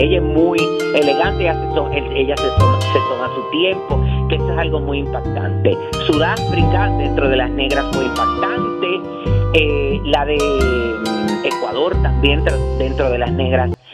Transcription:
Already playing: C2 F3 D#4 F4 A4
0.38 A4
0.58 F3 D#5
0.80 F5
1.02 F4 G5
1.24 C2 C3 G4
1.71 A#4
1.92 C3
2.37 G4 D#5
2.57 G2 C3 C5
2.61 E4
2.81 E4 C5
3.06 A#4
3.26 C3
3.72 G4
3.90 C2 C3 G4
4.39 A#4
4.61 C3
5.06 G4
5.24 G2 C3 E4
5.72 A#4
5.92 C2 C3 D#5
6.13 A#1 D#5
6.37 A1 G4 G5
6.49 G1
6.59 G1 G3 D4 F4 B4
7.05 B4
7.24 G3
7.70 B4 D#5
7.92 D2 G3 F4 A#4
8.16 D5
8.37 B4
8.57 G3
9.04 B4
9.26 G1 G3 B4
9.69 B4
9.91 G3
10.36 B4 D#5
10.58 D2 G3 F4 F5
11.04 B4 G5
11.23 G3
11.28 A#5
11.51 B5
11.72 B4
11.93 C2 C3 G4
12.39 A4
12.49 C5
12.59 C3
13.05 G4
13.27 F2 F3 F4

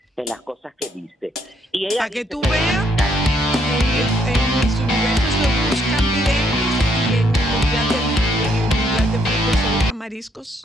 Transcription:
0.27 closed hi-hat
0.82 closed hi-hat
1.36 closed hi-hat
1.90 closed hi-hat
2.44 A1 A2, kick, china
2.71 A1 A2
2.99 G1 G2, kick, china
3.26 D2 D3, kick
3.53 snare, china
3.80 A1 A2, kick
4.07 A1 A2, china
4.34 C2 C3, kick
4.62 A1 A2, kick, china
4.89 A1 A2
5.16 G1 G2, kick, china
5.43 A1 A2, kick
5.71 B1 B2, snare, china
5.98 G2 G3, kick
6.25 A1 A2, kick, china
6.52 B1 B2
6.80 A1 A2, kick, china
7.08 A1 A2
7.35 G1 G2, kick, china
7.62 D2 D3, kick
7.90 snare, china
8.16 A1 A2, kick
8.44 A1 A2, china
8.71 C2 C3, kick
8.98 A1 A2, kick, china
9.26 A1 A2
9.53 G1 G2, kick, china
9.81 A1 A2, kick

